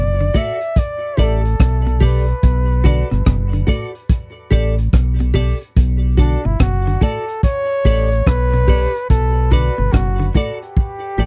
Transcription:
Already playing: F#1 D5
0.20 D3, closed hi-hat
0.34 A2 F#4 A4 D5 E5, kick, closed hi-hat
0.61 closed hi-hat
0.76 D5, kick, closed hi-hat
1.17 A1 G4 A4 D5, kick, closed hi-hat
1.45 closed hi-hat
1.60 B1, kick, cross-stick, closed hi-hat
1.86 B2, closed hi-hat
2.00 B2 G4 A4 D5, kick, open hi-hat
2.05 B4
2.28 closed hi-hat
2.43 B1, kick, closed hi-hat
2.84 D3 F#4 A4 D5, kick, closed hi-hat
3.11 G1 B2, cross-stick
3.26 F#1 B2, kick, cross-stick, closed hi-hat
3.53 D3, closed hi-hat
3.67 A2 F#4 A4 D5, kick, closed hi-hat
3.95 closed hi-hat
4.09 kick, closed hi-hat
4.51 A1 G4 A4 D5, kick, closed hi-hat
4.78 closed hi-hat
4.93 B1, kick, cross-stick, closed hi-hat
5.20 B2, closed hi-hat
5.34 B2 G4 A4 D5, kick, open hi-hat
5.62 closed hi-hat
5.77 B1, kick, closed hi-hat
6.17 D3 D4 F#4 A4 D5, kick, closed hi-hat
6.45 G1 B2 E4
6.60 F#1 B2 F#4, kick, cross-stick, closed hi-hat
6.87 D3, closed hi-hat
7.01 A2 F#4 A4 D5, kick, closed hi-hat
7.28 closed hi-hat
7.43 C#5, kick, closed hi-hat
7.85 A1 G4 A4 D5, kick, closed hi-hat
8.12 closed hi-hat
8.27 B1 B4, kick, cross-stick, closed hi-hat
8.53 B2, closed hi-hat
8.68 B2 G4 A4 D5, kick, open hi-hat
8.96 closed hi-hat
9.10 B1 A4, kick, closed hi-hat
9.51 D3 F#4 A4 B4 D5, kick, closed hi-hat
9.78 G1 B2
9.93 F#1 B2 F#4, kick, cross-stick, closed hi-hat
10.20 D3, closed hi-hat
10.34 A2 F#4 A4 D5, kick, closed hi-hat
10.62 G4, closed hi-hat
10.77 kick
11.18 A1 G4 A4 D5

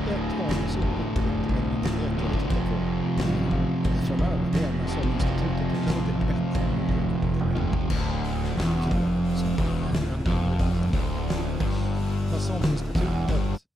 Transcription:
Already playing: D1 D2 A2 D3
0.48 F1, snare, crash
0.82 kick
1.15 F1, kick, crash
1.49 C2, kick
1.82 D1, snare, crash
2.16 D2 A2 D3
2.33 kick
2.49 F1 F2 C3 F3, kick, crash
3.17 A1, snare, crash
3.51 kick
3.84 A1, kick, crash
4.19 D1, kick
4.53 F1, snare, crash
4.86 F2 C3 F3
5.03 kick
5.19 F1 F2 C3 F3, kick, crash
5.73 snare
5.86 A1, snare, crash
6.21 kick
6.55 A1, kick, crash
6.89 D1, kick
7.22 F1, kick
7.40 mid tom
7.55 F2 C3 F3, mid tom
7.73 kick
7.90 D1 D2, kick, crash
8.24 open hi-hat
8.44 snare
8.57 E1 E2, snare, open hi-hat
8.91 F1 F2, kick, open hi-hat
9.25 open hi-hat
9.58 E1 E2, kick, open hi-hat
9.90 D1 D2, open hi-hat
9.95 snare
10.25 F1 F2, kick, open hi-hat
10.59 kick, open hi-hat
10.93 D1 D2, kick, open hi-hat
11.28 snare, open hi-hat
11.60 G1 G2, kick, open hi-hat
11.95 open hi-hat
12.28 open hi-hat
12.60 D1 D2, snare, open hi-hat
12.95 E1 E2, kick, open hi-hat
13.29 G1 G2, kick, open hi-hat

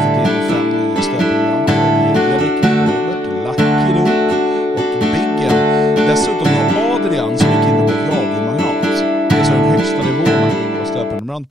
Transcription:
Already playing: A2 D3 G3 D4 E4 A4
0.24 G3 D4 E4 A4
0.48 G3 D4 E4 A4
0.96 G3 D4 E4 A4
1.19 G3 D4 E4 A4
1.67 A2 D3 G3 D4 E4 A4
2.14 A3 D4 F#4 A4
2.38 D4 F#4 A4
2.63 D3 A3 D4 F#4 A4
2.86 D4 F#4 A4
3.58 D3 A3 D4 F#4 A4
4.05 A3 D4 F#4 A4
4.30 D4 F#4 A4
4.77 D4 F#4 A4
5.01 A3 D4 F#4 A4
5.49 D3 A3 D4 F#4 A4
5.96 A3 D4 F#4 A4
6.21 D4 F#4 A4
6.44 A2 D3 G3 D4 E4 A4
6.68 G3 D4 E4 A4
7.40 A2 D3 G3 D4 E4 A4
7.87 G3 D4 E4 A4
8.11 G3 D4 E4 A4
8.58 G3 D4 E4 A4
8.82 G3 D4 E4 A4
9.30 A2 D3 G3 D4 E4 A4
9.77 G3 D4 E4 A4
10.01 G3 D4 E4 A4
10.25 A2 D3 G3 D4 E4 A4
10.49 G3 D4 E4 A4

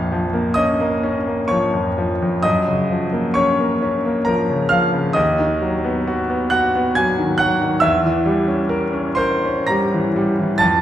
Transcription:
Already playing: A#1 F2 F5 F6
0.12 F3
0.33 A#3
0.54 C#4 D#5 D#6
0.80 A#3
1.03 C#4
1.27 A#3
1.48 F3 C#5 C#6
1.73 F2
1.98 F3
2.22 F2
2.43 F#2 D#5 D#6
2.68 C#3
2.90 F3
3.13 A#3
3.34 C#4 C#5 C#6
3.60 A#3
3.82 C#4
4.05 A#3
4.25 F3 A#4 A#5
4.50 C#3
4.69 F3 F5 F6
4.94 C#3
5.13 D#2 D#5 D#6
5.39 D#3
5.62 F#3
5.84 B3
6.07 F#4
6.30 B3
6.50 F#4 F#5 F#6
6.75 B3
6.95 F#3 G#5 G#6
7.18 D#3
7.38 F#3 F#5 F#6
7.62 D#3
7.80 E2 E5 E6
8.05 E3
8.26 G3
8.48 C#4
8.69 A#4
8.93 C#4
9.15 A#4 C5 C6
9.45 C#4
9.67 G3 A#5 A#6
9.94 E3
10.16 G3
10.39 E3
10.58 F2 A5 A6

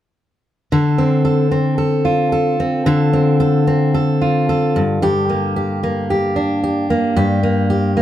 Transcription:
0.72 D3 A4
0.98 C4
1.25 A4
1.51 C4
1.78 A4
2.05 F4
2.32 A4
2.60 C4
2.86 D3 A4
3.13 C4
3.40 A4
3.67 C4
3.94 A4
4.21 F4
4.49 A4
4.76 G2
5.02 G2 G4
5.29 A#3
5.56 G4
5.83 A#3
6.10 G4
6.36 D4
6.64 G4
6.90 A#3
7.16 G2 G4
7.43 A#3
7.70 G4
7.97 A#3

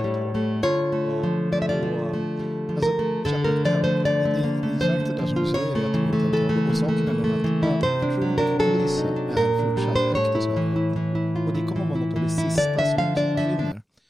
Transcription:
Already playing: A2 E4 C#5
0.04 G3
0.34 G3 A3
0.63 D3 F4 C#5
0.92 A3
1.23 F3
1.52 A3 D5
1.62 E5
1.69 F4 D5
1.83 F3
2.13 A3
2.39 G3
2.69 F3
2.83 A#4
2.99 A3
3.25 D3 A4
3.44 A3 A#4
3.65 F3 D5
3.84 A3 C5
4.05 F3 D5
4.25 A3
4.44 A#3
4.63 A3
4.81 F3 C5
5.00 A3
5.19 F3
5.36 F4
5.54 C#3 C#5
5.75 A3
5.94 E3
6.13 A3
6.33 E3 A4
6.49 A3
6.70 A#3
6.88 A3
7.07 E3
7.24 A3
7.44 E3
7.63 E4
7.83 C3 C5
8.02 D4
8.22 F#3
8.38 D4 A#4
8.59 F#3 A4
8.80 D4
8.98 D#4
9.16 D4
9.37 A#2 A#4
9.59 D4
9.77 G3
9.96 D4 C5
10.15 A2 C#5
10.35 E4
10.57 E3
10.76 E4
10.96 E3
11.15 E4
11.36 F4
11.54 E4
11.76 E3
11.95 E4
12.16 E3
12.38 E4
12.57 D3 D5
12.78 D4 E5
12.98 F3 F5
13.16 D4 D5
13.37 F3 E5
13.59 D4

